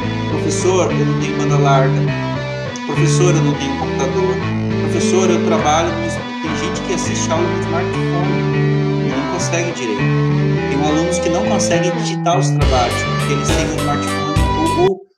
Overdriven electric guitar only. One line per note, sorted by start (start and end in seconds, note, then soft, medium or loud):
0.02 0.89 A2 medium
0.90 1.48 D3 medium
1.49 2.07 D3 medium
2.08 2.36 C3 medium
2.38 2.61 C3 medium
2.96 3.54 D3 medium
3.54 4.41 E3 medium
4.43 5.00 A2 medium
5.01 5.59 A3 medium
5.60 5.88 E2 medium
5.89 6.12 E2 medium
6.47 7.05 G2 medium
7.06 7.93 A2 medium
7.94 8.52 D3 medium
8.53 9.11 D3 medium
9.11 9.39 C3 medium
9.41 9.64 C3 medium
9.99 10.56 D3 medium
10.57 11.44 E3 medium
11.44 11.73 A2 medium
11.73 12.31 E3 loud
12.33 12.60 D3 medium
12.61 13.18 G3 medium
13.19 14.35 G3 medium
13.49 14.88 B3 medium
13.78 14.88 D4 medium
14.07 14.88 G4 medium
14.36 14.88 G3 medium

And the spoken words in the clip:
Professor, eu não tenho banda larga. Professor, eu não tenho computador. Professor, eu trabalho no... Tem gente que assiste aula no smartphone e não consegue direito. Tem alunos que não conseguem digitar os trabalhos, porque eles têm o smartphone, ou, ou,